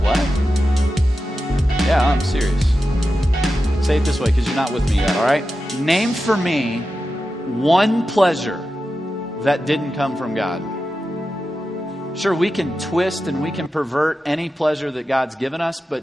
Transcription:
0.00 0.24 G#1 loud
0.00 5.86 C#3 medium
0.00 5.86 F#3 medium
0.00 5.86 G#3 medium
0.00 5.86 A3 medium
0.00 2.61 F#4 medium
0.05 0.14 F#4 medium
0.05 0.14 C#5 medium
0.05 0.14 F#5 loud
0.15 snare loud
0.15 closed hi-hat medium
0.15 ride medium
0.26 0.34 F#1 loud
0.35 0.45 C#2 loud
0.35 closed hi-hat medium
0.47 0.86 C#2 loud
0.56 closed hi-hat medium
0.56 ride soft
0.77 open hi-hat medium
0.97 kick loud
0.97 closed hi-hat medium
0.97 ride medium
1.18 closed hi-hat soft
1.38 closed hi-hat medium
1.38 ride soft
1.49 1.78 F#1 loud
1.59 kick medium
1.59 closed hi-hat medium
1.70 1.85 F#4 medium
1.70 1.85 C#5 medium
1.70 1.85 F#5 loud
1.79 2.19 C#2 medium
1.79 snare loud
1.79 closed hi-hat medium
1.79 ride medium
2.00 2.10 F#4 medium
2.00 2.10 C#5 medium
2.00 2.10 F#5 loud
2.00 closed hi-hat medium
2.20 2.30 F#2 loud
2.20 closed hi-hat medium
2.20 ride soft
2.32 2.60 F#1 loud
2.41 open hi-hat medium
2.61 2.71 F#1 loud
2.61 5.89 G#4 medium
2.61 kick loud
2.61 closed hi-hat medium
2.61 ride medium
2.73 2.91 F#1 loud
2.82 closed hi-hat medium
2.93 3.12 A1 loud
3.03 closed hi-hat medium
3.03 ride soft
3.14 3.53 G#1 loud
3.23 kick medium
3.23 closed hi-hat medium
3.34 3.43 F#4 medium
3.34 3.43 C#5 medium
3.34 3.43 F#5 loud
3.44 snare loud
3.44 closed hi-hat medium
3.44 ride medium
3.55 3.63 F#1 loud
3.64 3.74 C#2 loud
3.64 closed hi-hat medium
3.75 4.15 C#2 loud
3.85 closed hi-hat medium
3.85 ride medium
4.05 open hi-hat loud
4.26 kick loud
4.26 closed hi-hat medium
4.26 ride medium
4.46 snare medium
4.46 closed hi-hat medium
4.67 closed hi-hat medium
4.67 ride soft
4.78 5.07 F#1 loud
4.87 kick medium
4.87 open hi-hat medium
4.98 5.13 F#4 medium
4.98 5.13 C#5 medium
4.98 5.13 F#5 medium
5.08 snare loud
5.08 closed hi-hat medium
5.08 ride medium
5.29 closed hi-hat medium
5.49 closed hi-hat medium
5.49 ride soft
5.70 open hi-hat loud
5.90 12.44 C#3 medium
5.90 13.66 F#3 medium
5.90 13.66 A3 medium
5.90 9.16 F#4 medium
5.90 12.44 A4 medium
5.90 crash medium
5.90 downlifter medium
9.19 12.45 E4 medium
12.48 13.66 F#2 medium
12.48 13.66 D3 medium
12.48 13.66 F#4 medium
12.48 13.66 A4 medium

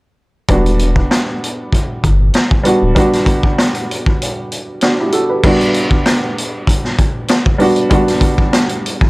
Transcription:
0.48 1.02 E1 loud
0.48 1.65 G3 medium
0.48 1.66 B3 medium
0.48 1.66 D4 medium
0.48 1.67 F#4 medium
0.48 kick loud
0.48 closed hi-hat medium
0.66 closed hi-hat medium
0.79 closed hi-hat medium
0.96 kick loud
1.11 snare loud
1.11 closed hi-hat medium
1.44 closed hi-hat medium
1.73 kick medium
1.73 closed hi-hat medium
2.04 2.30 G1 loud
2.04 kick medium
2.04 closed hi-hat medium
2.34 snare loud
2.34 closed hi-hat medium
2.51 kick medium
2.63 2.93 G3 medium
2.63 2.94 B3 medium
2.63 2.95 D4 medium
2.63 2.95 F#4 loud
2.63 closed hi-hat medium
2.82 2.94 D1 medium
2.95 4.12 G3 medium
2.95 4.12 B3 medium
2.95 4.13 D4 medium
2.95 4.14 F#4 loud
2.95 kick loud
2.95 closed hi-hat medium
3.13 snare soft
3.13 closed hi-hat medium
3.26 kick loud
3.26 closed hi-hat medium
3.43 kick medium
3.58 snare loud
3.58 closed hi-hat medium
3.75 closed hi-hat medium
3.91 closed hi-hat medium
4.06 kick loud
4.22 closed hi-hat medium
4.52 closed hi-hat medium
4.81 4.99 D4 medium
4.81 4.98 F#4 medium
4.81 snare loud
4.81 closed hi-hat medium
5.00 5.13 E4 medium
5.00 5.13 G4 medium
5.12 5.29 F#4 medium
5.12 5.29 A4 medium
5.12 closed hi-hat medium
5.29 5.59 G4 soft
5.29 5.59 B4 medium
5.44 6.60 G3 medium
5.44 6.61 B3 medium
5.44 6.61 D4 medium
5.44 6.62 F#4 medium
5.44 kick loud
5.44 crash loud
5.61 closed hi-hat medium
5.74 closed hi-hat medium
5.91 kick loud
6.06 finger snap medium
6.06 snare loud
6.06 closed hi-hat medium
6.38 closed hi-hat medium
6.67 kick medium
6.67 closed hi-hat medium
6.85 snare soft
6.99 kick loud
6.99 closed hi-hat medium
7.28 finger snap medium
7.28 snare loud
7.28 closed hi-hat medium
7.46 kick loud
7.58 7.88 G3 medium
7.58 7.89 B3 medium
7.58 7.90 D4 medium
7.58 7.90 F#4 loud
7.58 open hi-hat medium
7.76 closed hi-hat medium
7.90 9.07 G3 medium
7.90 9.07 B3 medium
7.90 9.08 D4 medium
7.90 9.08 F#4 loud
7.90 kick loud
7.90 closed hi-hat medium
8.08 snare soft
8.08 closed hi-hat medium
8.21 kick loud
8.21 closed hi-hat medium
8.38 kick loud
8.53 finger snap medium
8.53 snare loud
8.53 closed hi-hat medium
8.69 closed hi-hat medium
8.86 closed hi-hat medium
9.01 kick loud

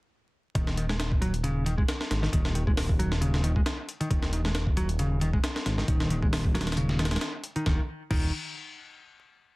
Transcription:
0.55 1.85 D#1 loud
0.55 0.76 D#3 loud
0.55 kick loud
0.55 closed hi-hat medium
0.67 snare soft
0.77 0.85 D#3 loud
0.77 closed hi-hat medium
0.89 0.93 G#3 medium
0.89 snare medium
1.00 snare loud
1.00 closed hi-hat medium
1.12 kick loud
1.22 1.33 F#3 loud
1.22 closed hi-hat medium
1.34 closed hi-hat soft
1.44 1.65 C#3 loud
1.44 closed hi-hat medium
1.66 1.73 D#3 loud
1.66 closed hi-hat medium
1.78 1.82 G#3 medium
1.78 kick loud
1.88 snare loud
1.88 closed hi-hat medium
2.01 snare medium
2.11 2.28 G#1 medium
2.11 snare medium
2.11 closed hi-hat medium
2.22 2.32 D#3 medium
2.22 snare soft
2.32 3.63 D#1 loud
2.32 2.54 D#3 loud
2.32 kick loud
2.32 closed hi-hat medium
2.45 snare soft
2.55 2.62 D#3 loud
2.55 closed hi-hat medium
2.67 2.71 G#3 medium
2.67 kick loud
2.77 snare loud
2.77 open hi-hat medium
2.89 kick medium
2.99 3.10 F#3 loud
2.99 closed hi-hat medium
3.12 snare medium
3.21 3.43 C#3 loud
3.21 closed hi-hat medium
3.34 snare soft
3.44 3.51 D#3 loud
3.44 closed hi-hat medium
3.56 3.60 G#3 medium
3.56 kick loud
3.66 snare loud
3.66 closed hi-hat medium
3.89 closed hi-hat medium
4.00 4.10 D#3 medium
4.00 closed hi-hat soft
4.10 5.40 D#1 loud
4.10 4.32 D#3 loud
4.10 kick loud
4.10 closed hi-hat medium
4.22 snare soft
4.33 4.40 D#3 loud
4.33 closed hi-hat medium
4.45 4.49 G#3 medium
4.45 snare medium
4.55 snare loud
4.55 closed hi-hat medium
4.67 kick medium
4.77 4.88 F#3 loud
4.77 closed hi-hat medium
4.89 closed hi-hat soft
4.99 5.21 C#3 loud
4.99 closed hi-hat medium
5.21 5.29 D#3 loud
5.21 closed hi-hat medium
5.33 5.37 G#3 medium
5.33 kick loud
5.44 snare loud
5.44 closed hi-hat medium
5.56 snare medium
5.66 5.84 G#1 medium
5.66 snare medium
5.66 closed hi-hat medium
5.78 5.87 D#3 medium
5.78 snare soft
5.88 7.18 D#1 loud
5.88 6.09 D#3 loud
5.88 kick loud
5.88 closed hi-hat medium
6.00 snare soft
6.10 6.18 D#3 loud
6.10 closed hi-hat medium
6.22 6.26 G#3 medium
6.22 kick medium
6.33 snare loud
6.33 open hi-hat medium
6.45 kick loud
6.55 6.66 F#3 loud
6.55 snare medium
6.55 closed hi-hat medium
6.61 snare medium
6.61 closed hi-hat medium
6.67 snare medium
6.67 closed hi-hat medium
6.72 snare loud
6.72 closed hi-hat medium
6.77 6.98 C#3 loud
6.77 closed hi-hat medium
6.89 snare soft
6.99 7.07 D#3 loud
6.99 snare medium
6.99 closed hi-hat medium
7.05 snare medium
7.05 closed hi-hat medium
7.11 7.15 G#3 medium
7.11 snare medium
7.11 closed hi-hat medium
7.16 snare medium
7.16 closed hi-hat medium
7.21 snare loud
7.21 closed hi-hat medium
7.44 closed hi-hat medium
7.56 7.65 D#3 medium
7.56 closed hi-hat soft
7.66 7.79 D#1 loud
7.66 7.79 D#3 medium
7.66 kick loud
7.66 snare medium
8.10 8.31 D#1 loud
8.10 8.31 D#3 loud
8.10 kick loud
8.10 crash medium

